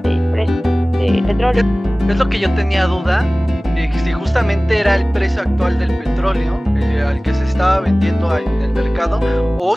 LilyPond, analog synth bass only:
\new Staff \with { instrumentName = "Analog synth bass" } { \clef bass \time 4/4 \key d \dorian \tempo 4 = 100 e,4 e,4 a,,4 a,,4 | d,4 d,4 a,,4 d,4 | des,4 des,4 aes,,4 des,4 | c,4 e,4 a,,4 a,,4 | }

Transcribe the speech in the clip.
del precio del petróleo. Es lo que yo tenía duda, si justamente era el precio actual del petróleo al que se estaba vendiendo en el mercado o